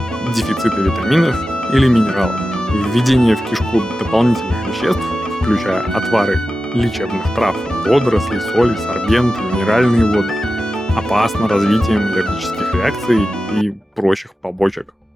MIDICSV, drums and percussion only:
0, 0, Header, 1, 2, 480
1, 0, Start_track
1, 0, Tempo, 304105
1, 2802, Time_signature, 12, 3, 24, 8
1, 21487, End_track
2, 0, Start_track
2, 0, Title_t, "Bodhran"
2, 420, Note_on_c, 9, 64, 65
2, 577, Note_off_c, 9, 64, 0
2, 659, Note_on_c, 9, 64, 76
2, 817, Note_off_c, 9, 64, 0
2, 896, Note_on_c, 9, 64, 57
2, 1054, Note_off_c, 9, 64, 0
2, 1133, Note_on_c, 9, 64, 66
2, 1291, Note_off_c, 9, 64, 0
2, 1366, Note_on_c, 9, 64, 81
2, 1523, Note_off_c, 9, 64, 0
2, 1615, Note_on_c, 9, 64, 63
2, 1773, Note_off_c, 9, 64, 0
2, 1857, Note_on_c, 9, 64, 64
2, 1978, Note_off_c, 9, 64, 0
2, 1978, Note_on_c, 9, 64, 59
2, 2106, Note_off_c, 9, 64, 0
2, 2106, Note_on_c, 9, 64, 82
2, 2222, Note_off_c, 9, 64, 0
2, 2222, Note_on_c, 9, 64, 26
2, 2344, Note_off_c, 9, 64, 0
2, 2344, Note_on_c, 9, 64, 27
2, 2502, Note_off_c, 9, 64, 0
2, 2574, Note_on_c, 9, 64, 64
2, 2732, Note_off_c, 9, 64, 0
2, 2807, Note_on_c, 9, 64, 81
2, 2964, Note_off_c, 9, 64, 0
2, 3295, Note_on_c, 9, 64, 64
2, 3453, Note_off_c, 9, 64, 0
2, 3521, Note_on_c, 9, 64, 77
2, 3679, Note_off_c, 9, 64, 0
2, 3752, Note_on_c, 9, 64, 58
2, 3909, Note_off_c, 9, 64, 0
2, 4000, Note_on_c, 9, 64, 64
2, 4158, Note_off_c, 9, 64, 0
2, 4250, Note_on_c, 9, 64, 76
2, 4408, Note_off_c, 9, 64, 0
2, 4482, Note_on_c, 9, 64, 63
2, 4640, Note_off_c, 9, 64, 0
2, 4713, Note_on_c, 9, 64, 52
2, 4835, Note_off_c, 9, 64, 0
2, 4835, Note_on_c, 9, 64, 51
2, 4952, Note_off_c, 9, 64, 0
2, 4952, Note_on_c, 9, 64, 72
2, 5084, Note_off_c, 9, 64, 0
2, 5084, Note_on_c, 9, 64, 24
2, 5203, Note_off_c, 9, 64, 0
2, 5203, Note_on_c, 9, 64, 24
2, 5361, Note_off_c, 9, 64, 0
2, 5445, Note_on_c, 9, 64, 56
2, 5603, Note_off_c, 9, 64, 0
2, 5681, Note_on_c, 9, 64, 72
2, 5839, Note_off_c, 9, 64, 0
2, 6168, Note_on_c, 9, 64, 51
2, 6326, Note_off_c, 9, 64, 0
2, 6393, Note_on_c, 9, 64, 67
2, 6551, Note_off_c, 9, 64, 0
2, 6641, Note_on_c, 9, 64, 51
2, 6799, Note_off_c, 9, 64, 0
2, 6869, Note_on_c, 9, 64, 56
2, 7027, Note_off_c, 9, 64, 0
2, 7101, Note_on_c, 9, 64, 71
2, 7259, Note_off_c, 9, 64, 0
2, 7339, Note_on_c, 9, 64, 57
2, 7497, Note_off_c, 9, 64, 0
2, 7580, Note_on_c, 9, 64, 58
2, 7692, Note_off_c, 9, 64, 0
2, 7692, Note_on_c, 9, 64, 52
2, 7808, Note_off_c, 9, 64, 0
2, 7808, Note_on_c, 9, 64, 72
2, 7931, Note_off_c, 9, 64, 0
2, 7931, Note_on_c, 9, 64, 22
2, 8060, Note_off_c, 9, 64, 0
2, 8060, Note_on_c, 9, 64, 24
2, 8218, Note_off_c, 9, 64, 0
2, 8295, Note_on_c, 9, 64, 53
2, 8453, Note_off_c, 9, 64, 0
2, 8538, Note_on_c, 9, 64, 70
2, 8695, Note_off_c, 9, 64, 0
2, 9020, Note_on_c, 9, 64, 55
2, 9178, Note_off_c, 9, 64, 0
2, 9261, Note_on_c, 9, 64, 67
2, 9418, Note_off_c, 9, 64, 0
2, 9512, Note_on_c, 9, 64, 54
2, 9669, Note_off_c, 9, 64, 0
2, 9767, Note_on_c, 9, 64, 61
2, 9925, Note_off_c, 9, 64, 0
2, 10010, Note_on_c, 9, 64, 78
2, 10168, Note_off_c, 9, 64, 0
2, 10250, Note_on_c, 9, 64, 62
2, 10407, Note_off_c, 9, 64, 0
2, 10481, Note_on_c, 9, 64, 54
2, 10602, Note_off_c, 9, 64, 0
2, 10602, Note_on_c, 9, 64, 48
2, 10721, Note_off_c, 9, 64, 0
2, 10721, Note_on_c, 9, 64, 68
2, 10850, Note_off_c, 9, 64, 0
2, 10850, Note_on_c, 9, 64, 24
2, 10969, Note_off_c, 9, 64, 0
2, 10969, Note_on_c, 9, 64, 25
2, 11126, Note_off_c, 9, 64, 0
2, 11209, Note_on_c, 9, 64, 56
2, 11366, Note_off_c, 9, 64, 0
2, 11443, Note_on_c, 9, 64, 73
2, 11600, Note_off_c, 9, 64, 0
2, 11913, Note_on_c, 9, 64, 60
2, 12070, Note_off_c, 9, 64, 0
2, 12162, Note_on_c, 9, 64, 69
2, 12320, Note_off_c, 9, 64, 0
2, 12402, Note_on_c, 9, 64, 53
2, 12560, Note_off_c, 9, 64, 0
2, 12649, Note_on_c, 9, 64, 56
2, 12807, Note_off_c, 9, 64, 0
2, 12889, Note_on_c, 9, 64, 71
2, 13047, Note_off_c, 9, 64, 0
2, 13140, Note_on_c, 9, 64, 59
2, 13298, Note_off_c, 9, 64, 0
2, 13389, Note_on_c, 9, 64, 60
2, 13512, Note_off_c, 9, 64, 0
2, 13512, Note_on_c, 9, 64, 54
2, 13619, Note_off_c, 9, 64, 0
2, 13619, Note_on_c, 9, 64, 65
2, 13734, Note_off_c, 9, 64, 0
2, 13734, Note_on_c, 9, 64, 22
2, 13859, Note_off_c, 9, 64, 0
2, 13859, Note_on_c, 9, 64, 23
2, 14017, Note_off_c, 9, 64, 0
2, 14098, Note_on_c, 9, 64, 55
2, 14256, Note_off_c, 9, 64, 0
2, 14342, Note_on_c, 9, 64, 70
2, 14499, Note_off_c, 9, 64, 0
2, 14813, Note_on_c, 9, 64, 56
2, 14971, Note_off_c, 9, 64, 0
2, 15048, Note_on_c, 9, 64, 67
2, 15206, Note_off_c, 9, 64, 0
2, 15291, Note_on_c, 9, 64, 55
2, 15449, Note_off_c, 9, 64, 0
2, 15519, Note_on_c, 9, 64, 62
2, 15676, Note_off_c, 9, 64, 0
2, 15760, Note_on_c, 9, 64, 73
2, 15918, Note_off_c, 9, 64, 0
2, 16005, Note_on_c, 9, 64, 64
2, 16163, Note_off_c, 9, 64, 0
2, 16246, Note_on_c, 9, 64, 64
2, 16362, Note_off_c, 9, 64, 0
2, 16362, Note_on_c, 9, 64, 52
2, 16469, Note_off_c, 9, 64, 0
2, 16469, Note_on_c, 9, 64, 73
2, 16587, Note_off_c, 9, 64, 0
2, 16587, Note_on_c, 9, 64, 26
2, 16707, Note_off_c, 9, 64, 0
2, 16707, Note_on_c, 9, 64, 26
2, 16865, Note_off_c, 9, 64, 0
2, 16946, Note_on_c, 9, 64, 61
2, 17104, Note_off_c, 9, 64, 0
2, 17192, Note_on_c, 9, 64, 87
2, 17349, Note_off_c, 9, 64, 0
2, 17670, Note_on_c, 9, 64, 66
2, 17828, Note_off_c, 9, 64, 0
2, 17909, Note_on_c, 9, 64, 77
2, 18067, Note_off_c, 9, 64, 0
2, 18167, Note_on_c, 9, 64, 60
2, 18325, Note_off_c, 9, 64, 0
2, 18403, Note_on_c, 9, 64, 62
2, 18561, Note_off_c, 9, 64, 0
2, 18647, Note_on_c, 9, 64, 81
2, 18805, Note_off_c, 9, 64, 0
2, 18899, Note_on_c, 9, 64, 63
2, 19057, Note_off_c, 9, 64, 0
2, 19151, Note_on_c, 9, 64, 57
2, 19270, Note_off_c, 9, 64, 0
2, 19270, Note_on_c, 9, 64, 51
2, 19388, Note_off_c, 9, 64, 0
2, 19388, Note_on_c, 9, 64, 73
2, 19510, Note_off_c, 9, 64, 0
2, 19510, Note_on_c, 9, 64, 22
2, 19626, Note_off_c, 9, 64, 0
2, 19626, Note_on_c, 9, 64, 23
2, 19784, Note_off_c, 9, 64, 0
2, 19863, Note_on_c, 9, 64, 56
2, 20021, Note_off_c, 9, 64, 0
2, 20095, Note_on_c, 9, 64, 74
2, 20252, Note_off_c, 9, 64, 0
2, 20573, Note_on_c, 9, 64, 56
2, 20731, Note_off_c, 9, 64, 0
2, 20805, Note_on_c, 9, 64, 77
2, 20963, Note_off_c, 9, 64, 0
2, 21291, Note_on_c, 9, 64, 56
2, 21449, Note_off_c, 9, 64, 0
2, 21487, End_track
0, 0, End_of_file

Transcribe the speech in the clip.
дефицита витаминов или минералов. Введение в кишку дополнительных веществ, включая отвары лечебных трав, водорослей, соли, сорбенты, минеральные воды, опасно развитием аллергических реакций и прочих побочек